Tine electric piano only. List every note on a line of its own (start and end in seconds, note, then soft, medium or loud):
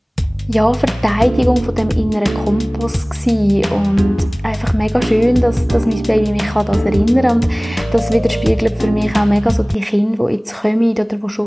1.21 2.19 A#3 medium
1.21 2.20 D4 medium
1.21 2.20 F4 medium
1.21 2.20 A4 medium
2.25 2.94 A#3 medium
2.25 2.94 D4 medium
2.25 2.94 F4 medium
2.25 2.95 A4 medium
3.97 4.24 B3 medium
3.97 4.24 D4 medium
3.97 4.24 F4 medium
3.97 4.25 G#4 medium
5.00 5.70 B3 medium
5.00 5.69 D4 medium
5.00 5.70 F4 medium
5.00 5.71 G#4 medium
5.69 6.21 A#3 medium
5.69 6.21 D4 medium
5.69 6.21 D#4 medium
5.69 6.22 G4 medium
6.73 7.71 A#3 medium
6.73 7.72 D4 medium
6.73 7.72 D#4 medium
6.73 7.72 A4 medium
7.77 7.97 A#4 medium
7.77 7.97 D5 medium
7.98 8.11 D5 medium
7.98 8.11 F5 medium
8.12 8.32 C5 medium
8.12 8.32 D#5 medium
8.33 8.66 A#4 medium
8.33 8.65 D5 medium
8.80 9.06 C4 medium
8.80 9.07 C#4 medium
8.80 9.07 F4 medium
8.80 9.07 G#4 medium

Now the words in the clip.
ja, Verteidigung von dem inneren Kompass gewesen. und einfach mega schön, dass, dass mein Baby mich an das erinnern und das widerspiegelt für mich auch mega so die Kinder, die jetzt kommen oder die schon